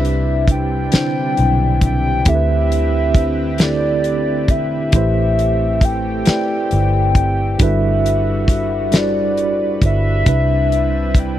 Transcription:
Already playing: C2 C3 G3 C4 D4 E4 G4 B4 E5
0.05 closed hi-hat
0.47 G5, kick, closed hi-hat
0.91 D3 C4 D4 E4 C5, muted fingered electric bass stroke, snare, closed hi-hat
1.37 B1, closed hi-hat
1.81 G5, kick, closed hi-hat
2.25 D2 D3 A3 C4 E4 G4 A4 B4 E5, kick, closed hi-hat
2.35 B4
2.72 closed hi-hat
3.15 kick, closed hi-hat
3.58 D3 A3 C4 E4 G4, snare, closed hi-hat
3.62 A4 D5
4.04 closed hi-hat
4.48 E1 E5, kick, closed hi-hat
4.92 A1 A3 C4 E4 G4 B4 C5, kick, closed hi-hat
5.39 closed hi-hat
5.81 G5, kick, closed hi-hat
6.25 A3 E4 G4 B4 D5, muted fingered electric bass stroke, snare, closed hi-hat
6.71 G1, closed hi-hat
7.15 G5, kick, closed hi-hat
7.58 G1 G3 D4 E4 F#4 A4 B4, kick, closed hi-hat
7.63 E5
8.06 closed hi-hat
8.48 kick, closed hi-hat
8.92 G3 D4 E4 F#4 A4 C5, snare, closed hi-hat
8.97 D5
9.01 D5
9.37 closed hi-hat
9.82 G1 E5, kick, closed hi-hat
10.25 C2 C3 G3 C4 D4 E4 B4, kick, closed hi-hat
10.72 closed hi-hat
11.15 kick, closed hi-hat
11.19 G5

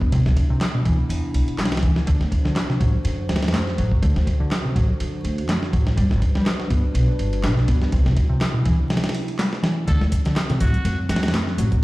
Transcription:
Already playing: G3 B3 D4 F#4
0.02 kick
0.12 C2 C3 B3 E4, kick, ride
0.26 C2, snare
0.37 kick, ride
0.50 C3
0.61 snare, clap, ride
0.74 B2
0.85 C3 E3, kick, ride
1.09 E2, ride
1.34 C2, ride
1.47 muted upright bass stroke, ride
1.58 C2 G3, snare, clap, ride
1.65 snare, ride
1.72 snare, ride
1.77 snare, ride
1.83 E3, kick, ride
1.96 snare
2.07 D2 D3 F#4 C5, kick, ride
2.20 D2, snare
2.32 kick, ride
2.45 D3, snare
2.56 snare, clap, ride
2.69 C3, snare
2.80 A1 F#3, kick, ride
3.04 F#2, ride
3.29 D2, snare, ride
3.36 snare, ride
3.43 snare, ride
3.48 snare, ride
3.53 F#2 A3, snare, clap, ride
3.67 snare
3.78 A1 F#3, ride
3.92 kick
4.02 D2 D3, kick, ride
4.16 D2, snare
4.27 kick, ride
4.40 D3
4.51 snare, clap, ride
4.65 C3
4.75 A1 F#3, kick, ride
5.00 F#2, ride
5.24 D2, ride
5.38 ride
5.49 F#2 A3, snare, clap, ride
5.63 snare
5.73 A1 F#3, kick, ride
5.87 snare
5.97 G1 G3 D4 F#4 B4, kick, ride
6.11 G1, snare
6.22 kick, ride
6.35 G3, snare
6.46 snare, clap, ride
6.60 F#3, snare
6.70 G2 B3, kick, ride
6.94 B1, ride
7.19 G1, ride
7.33 ride
7.43 B1 D4, snare, clap, ride
7.57 snare
7.68 G2 B3, kick, ride
7.82 snare
7.92 C2 C3 B3 E4, kick, ride
8.06 C2, snare
8.17 kick, ride
8.29 C3
8.41 snare, clap, ride
8.54 B2
8.65 C3 E3, kick, ride
8.90 snare, ride
8.97 snare, ride
9.04 snare, ride
9.09 snare, ride
9.15 ride
9.28 ride
9.39 G3, snare, clap, ride
9.53 snare
9.63 E3, snare, ride
9.87 D2 D3 A3 C4 F#4 A4, kick, closed hi-hat, ride
10.01 D2, snare, high conga
10.12 kick, closed hi-hat, ride
10.25 D3, snare, closed hi-hat
10.36 snare, clap, closed hi-hat, ride
10.50 C3, snare, closed hi-hat, high conga, low conga
10.61 A1 F#3 F#4, kick, closed hi-hat, ride
10.74 closed hi-hat
10.85 F#2, closed hi-hat, ride, high conga
11.09 D2 F#4, snare, closed hi-hat, ride
11.16 snare, ride
11.23 F#4, snare, closed hi-hat, ride, high conga
11.28 snare, ride
11.33 F#2 A3, snare, clap, closed hi-hat, ride
11.47 snare
11.58 A1 F#3, closed hi-hat, ride, high conga
11.72 kick, closed hi-hat

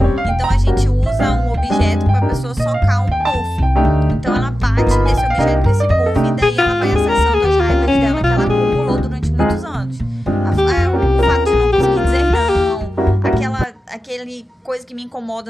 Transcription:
0.00 F1 G3 C4 C#4 G4
0.04 C#5
0.15 F5, muted upright bass stroke
0.25 E1 G5
0.44 A#5
0.50 F#1
0.66 G3 A#3 C#4 F#4
0.77 G1
1.03 A1 E5
1.19 G#3 C4 D4 G4 F5
1.28 A#1
1.54 D2 G5
1.69 G3 G#3 C4 D4 G#5, muted upright bass stroke
1.79 F2
2.06 G2 G5
2.22 A#3 D4 D#4 G4
2.32 C3
2.57 A#2 D#5
2.74 F5
2.82 G2
3.07 D#2
3.12 G5
3.20 G#5
3.25 A5
3.33 F2
3.58 C2
3.62 G5
3.76 A3 D4 D#4 G4
3.85 D2
4.10 A1
4.25 G#3 C4 D4 F4, muted upright bass stroke
4.36 A#1
4.61 G#1
4.77 A#3 B3 D#4 F4
4.87 G1
4.91 B5
5.06 G#5
5.12 A#1
5.17 G5
5.30 F5
5.38 C2 A#3 D4 D#4 G4 D#5
5.55 G4
5.64 G2 A#4
5.80 D5
5.89 F2 D#5
6.06 A4
6.15 C3 A3 D4 D#4 G4
6.41 A#2 G#4
6.58 F4
6.66 G#2
6.82 G#3 C4 D4 F4 G4
6.92 D#2 G#4
7.09 A#4
7.17 D2
7.34 G#4
7.43 D#2 G4
7.60 F4
7.69 C#2 A#3 C4 C#4 F4 G4
7.88 C#4
7.95 C2
8.13 D#4
8.21 B1 F4
8.36 G#3 C4 D4 F4 G4
8.46 A#1 G#4
8.72 C2
8.88 G#3 C4 D4 F4 G4
8.98 D2
9.23 D#2
9.39 G#3 C4 D#4 F4 G#4
9.49 F2
9.74 C3
10.00 A#2
10.26 G2 G#3 C4 D4 F4 G4
10.52 D#2
10.58 G4
10.72 F4
10.77 F2
10.87 F#4
10.93 A#3 C4 C#4 F4 G4
11.02 C2
11.18 A#3 C4 C#4 F4 A#4
11.22 A#4
11.27 D#2
11.46 G#4
11.53 A#1
11.72 G4
11.78 C2 A#3 C4 C#4 F4 G4
11.83 G4
11.97 F4
12.04 C#2
12.30 D#2
12.34 A#4
12.49 G4
12.55 E2
12.81 F#2
12.97 G3 A#3 C#4 E4 F#4
13.07 G2
13.24 G3 A#3 C#4 E4 F#4
13.33 A2
13.59 A#2 G#3 C4

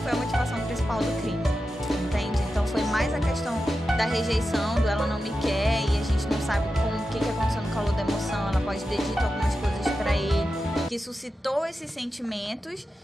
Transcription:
Already playing: E3 A3 C#4 E5
0.02 A3 B3 C#4 E4 G#4
0.11 A1 C#4 E4 A4 B4, snare, hi-hat pedal, open hi-hat
0.33 A2 E3 A3 B3 C#4 E4 G#4 A4 C#5 F#5, kick, hi-hat pedal, open hi-hat
0.56 A1 A3 C#4 E4 F#4 A4 B4 E5, hi-hat pedal, open hi-hat
0.68 A3 C#4 E4
0.78 A1 G#3 C#4 E4 A4 C#5, kick, hi-hat pedal, open hi-hat
1.00 A1 E3 A3 C#4 E4 A4 C#5, snare, hi-hat pedal, open hi-hat
1.23 A1 C#4 E4 A4 E5, hi-hat pedal, open hi-hat
1.44 B1 D3 F#3 B3 D4 F#4 B4 D5, kick, hi-hat pedal, open hi-hat
1.67 D4 F#4 B4 D5, hi-hat pedal, open hi-hat
1.79 B1 B3 C#4 D4 F#4 A4
1.88 B1 D4 F#4 B4 E5, snare, hi-hat pedal, open hi-hat
2.11 B2 F#3 B3 C#4 D4 F#4 A4 B4 D5, kick, hi-hat pedal, open hi-hat
2.33 B1 B3 D4 F#4 G#4 B4 D5, kick, hi-hat pedal, open hi-hat
2.45 B3 D4 F#4
2.55 B1 A3 D4 F#4 B4 D5, kick, hi-hat pedal, open hi-hat
2.77 B1 F#3 B3 D4 F#4 A4 B4 E5, snare, hi-hat pedal, open hi-hat
2.81 F#4
2.99 D2 D4 F#4 B4 D5, kick, hi-hat pedal, open hi-hat
3.21 E2 E3 G#3 B3 E4 G#4 B4 E5, kick, hi-hat pedal, open hi-hat
3.44 E4 G#4 B4 E5, hi-hat pedal, open hi-hat
3.55 E2 E3 G#3 B3 C#4 E4 A4
3.66 E2 E4 G#4 B4 D5, snare, hi-hat pedal, open hi-hat
3.88 E3 G#3 B3 E4 G#4 B4 C#5 F#5, kick, hi-hat pedal, open hi-hat
4.10 E2 B3 E4 F#4 G#4 B4 C#5 E5, hi-hat pedal, open hi-hat
4.21 E3 G#3 B3 E4
4.32 E2 G#3 E4 G#4 B4 E5, kick, hi-hat pedal, open hi-hat
4.54 E2 E3 G#3 B3 E4 G#4 B4 E5, snare, hi-hat pedal, open hi-hat
4.76 C#2 C#3 E3 G#3 C#4 E4 G#4 C#5 D5 E5, kick, hi-hat pedal, open hi-hat
4.98 E4 B4 C#5, hi-hat pedal, open hi-hat
5.21 E4 G#4 C#5 F#5, hi-hat pedal, open hi-hat
5.32 C#2 G#3 C#4 E4 A4
5.42 C#2 E4 G#4 B4 C#5 E5, snare, hi-hat pedal, open hi-hat
5.64 C#3 E3 G#3 C#4 E4 G#4 A4 C#5 E5, kick, hi-hat pedal, open hi-hat
5.85 C#2 C#4 E4 G#4 C#5 F#5, kick, hi-hat pedal, open hi-hat
6.00 G#3 C#4 E4
6.08 C#2 A3 E4 F#4 G#4 C#5 F#5, kick, hi-hat pedal, open hi-hat
6.30 C#2 E3 G#3 C#4 E4 G#4 C#5 F#5, snare, hi-hat pedal, open hi-hat
6.35 E4
6.51 G#1 D4 E4 G#4 B4 C#5 E5, kick, hi-hat pedal, open hi-hat
6.74 A1 E3 A3 C#4 E4 A4 C#5 E5, kick, hi-hat pedal, open hi-hat
6.78 E4
6.96 E4 A4 C#5 E5, hi-hat pedal, open hi-hat
7.09 A1 A3 B3 C#4 E4 G#4
7.19 A1 C#4 E4 A4 C#5 E5, snare, hi-hat pedal, open hi-hat
7.40 A2 E3 A3 B3 C#4 E4 G#4 A4 C#5 E5 A5, kick, hi-hat pedal, open hi-hat
7.44 E4
7.63 A1 A3 E4 F#4 A4 C#5 F#5, hi-hat pedal, open hi-hat
7.76 A3 C#4 E4
7.85 A1 G#3 E4 A4 C#5 E5, kick, hi-hat pedal, open hi-hat
8.07 A1 E3 A3 C#4 E4 A4 C#5 F#5, snare, hi-hat pedal, open hi-hat
8.29 A1 E4 A4 C#5 E5 G#5, hi-hat pedal, open hi-hat
8.51 B1 F#3 B3 D4 F#4 B4 D5, kick, hi-hat pedal, open hi-hat
8.74 D4 F#4 B4 D5, hi-hat pedal, open hi-hat
8.85 B1 B3 C#4 D4 F#4 A4
8.96 B1 D4 F#4 B4 D5, snare, hi-hat pedal, open hi-hat
9.17 B2 F#3 B3 C#4 D4 F#4 A4 B4 D5 F#5, kick, hi-hat pedal, open hi-hat
9.40 B1 B3 D4 F#4 G#4 B4 D5 A5, kick, hi-hat pedal, open hi-hat
9.53 B3 D4 F#4
9.63 B1 A3 D4 F#4 B4 D5 G#5, kick, hi-hat pedal, open hi-hat
9.85 B1 F#3 B3 D4 F#4 A4 B4 D5 F#5, snare, hi-hat pedal, open hi-hat
10.06 D2 D4 F#4 B4 C#5 D5, kick, hi-hat pedal, open hi-hat
10.29 E2 E3 G#3 B3 E4 G#4 B4 E5, kick, hi-hat pedal, open hi-hat
10.51 E4 G#4 B4 E5, hi-hat pedal, open hi-hat
10.64 E2 E3 G#3 B3 C#4 G#4 A4
10.73 E2 E4 G#4 B4 E5 F#5, snare, hi-hat pedal, open hi-hat

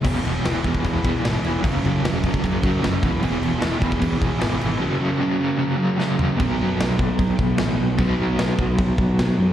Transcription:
0.04 E1 E2 B2 E3, kick, crash
0.24 E1 E2 B2 E3, crash
0.44 E1 E2 B2 E3, snare, crash
0.64 E1 E2 B2 E3, kick, crash
0.75 kick
0.83 E2 B2 E3, kick, crash
1.03 E2 B2 E3, kick, crash
1.24 G#1 E2 B2 E3, snare, crash
1.42 E1 E2 B2 E3, crash
1.62 F#1 F#2 C#3 F#3, kick, crash
1.83 F#1 F#2 C#3 F#3, crash
2.03 E1 F#2 C#3 F#3, snare, crash
2.22 F#2 C#3 F#3, kick, crash
2.34 kick
2.43 F#1 F#2 C#3 F#3, kick, crash
2.63 F#2 C#3 F#3, kick, crash
2.82 F#1 F#2 C#3 F#3, snare, crash
3.02 E1 E2 B2 E3, kick, crash
3.22 E1 E2 B2 E3, crash
3.42 E1 E2 B2 E3, crash
3.60 E1 E2 B2 E3, snare, crash
3.79 E1 E2 B2 E3, kick, crash
3.92 kick
4.00 E2 B2 E3, kick, crash
4.18 E2 B2 E3, kick, crash
4.40 G#1 E2 B2 E3, snare, crash
4.59 G#1 E2 B2 E3, crash
4.80 F#2 C#3 F#3
5.00 F#2 C#3 F#3
5.19 F#2 C#3 F#3
5.39 F#2 C#3 F#3
5.57 F#2 C#3 F#3
5.77 F#2 C#3 F#3
5.97 F#2 C#3 F#3, snare
6.19 F#2 C#3 F#3, floor tom
6.37 B1 B2 F#3, kick, crash
6.41 B3
6.62 F#2
6.80 B1, snare, crash
6.99 B1, kick
7.19 B1, kick, crash
7.39 B1, kick
7.58 A1, snare, crash
7.79 B1
7.98 B1 B2 F#3, kick, crash
8.02 B3
8.39 B1, snare, crash
8.59 B1, kick
8.78 B1, kick, crash
8.98 B1, kick
9.19 B2, snare, crash
9.38 F#2

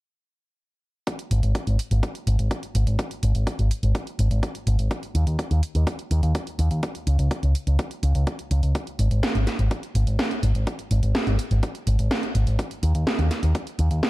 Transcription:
1.07 kick, closed hi-hat
1.19 closed hi-hat
1.31 G#1, closed hi-hat
1.43 G#1, closed hi-hat
1.55 kick, closed hi-hat
1.67 G#1, closed hi-hat
1.79 closed hi-hat
1.91 G#1, closed hi-hat
2.03 kick, closed hi-hat
2.15 closed hi-hat
2.27 G#1, closed hi-hat
2.39 G#1, closed hi-hat
2.51 kick, closed hi-hat
2.63 closed hi-hat
2.75 G#1, closed hi-hat
2.87 G#1, closed hi-hat
2.99 kick, closed hi-hat
3.11 closed hi-hat
3.23 G#1, closed hi-hat
3.35 G#1, closed hi-hat
3.47 kick, closed hi-hat
3.59 G#1, closed hi-hat
3.71 closed hi-hat
3.83 G#1, closed hi-hat
3.95 kick, closed hi-hat
4.07 closed hi-hat
4.19 G#1, closed hi-hat
4.31 G#1, closed hi-hat
4.43 kick, closed hi-hat
4.55 closed hi-hat
4.67 G#1, closed hi-hat
4.79 G#1, closed hi-hat
4.91 kick, closed hi-hat
5.03 closed hi-hat
5.15 D#2, closed hi-hat
5.27 D#2, closed hi-hat
5.39 kick, closed hi-hat
5.51 D#2, closed hi-hat
5.63 closed hi-hat
5.75 D#2, closed hi-hat
5.87 kick, closed hi-hat
5.99 closed hi-hat
6.11 D#2, closed hi-hat
6.23 D#2, closed hi-hat
6.35 kick, closed hi-hat
6.47 closed hi-hat
6.59 D#2, closed hi-hat
6.71 D#2, closed hi-hat
6.83 kick, closed hi-hat
6.95 closed hi-hat
7.07 C#2, closed hi-hat
7.19 C#2, closed hi-hat
7.31 kick, closed hi-hat
7.43 C#2, closed hi-hat
7.55 closed hi-hat
7.67 C#2, closed hi-hat
7.79 kick, closed hi-hat
7.91 closed hi-hat
8.03 C#2, closed hi-hat
8.15 C#2, closed hi-hat
8.27 kick, closed hi-hat
8.39 closed hi-hat
8.51 C#2, closed hi-hat
8.63 C#2, closed hi-hat
8.75 kick, closed hi-hat
8.87 closed hi-hat
8.99 G#1, closed hi-hat
9.11 G#1, closed hi-hat
9.23 kick, snare, closed hi-hat
9.35 G#1, closed hi-hat
9.47 snare, closed hi-hat
9.59 G#1, closed hi-hat
9.71 kick, closed hi-hat
9.83 closed hi-hat
9.95 G#1, closed hi-hat
10.07 G#1, closed hi-hat
10.19 kick, snare, closed hi-hat
10.31 closed hi-hat
10.43 G#1, closed hi-hat
10.55 G#1, closed hi-hat
10.67 kick, closed hi-hat
10.79 closed hi-hat
10.91 G#1, closed hi-hat
11.03 G#1, closed hi-hat
11.15 kick, snare, closed hi-hat
11.27 G#1, closed hi-hat
11.39 closed hi-hat
11.51 G#1, closed hi-hat
11.63 kick, closed hi-hat
11.75 closed hi-hat
11.87 G#1, closed hi-hat
11.99 G#1, closed hi-hat
12.11 kick, snare, closed hi-hat
12.23 closed hi-hat
12.35 G#1, closed hi-hat
12.47 G#1, closed hi-hat
12.59 kick, closed hi-hat
12.71 closed hi-hat
12.83 D#2, closed hi-hat
12.95 D#2, closed hi-hat
13.07 kick, snare, closed hi-hat
13.19 D#2, closed hi-hat
13.31 snare, closed hi-hat
13.43 D#2, closed hi-hat
13.55 kick, closed hi-hat
13.67 closed hi-hat
13.79 D#2, closed hi-hat
13.91 D#2, closed hi-hat
14.03 kick, snare, closed hi-hat

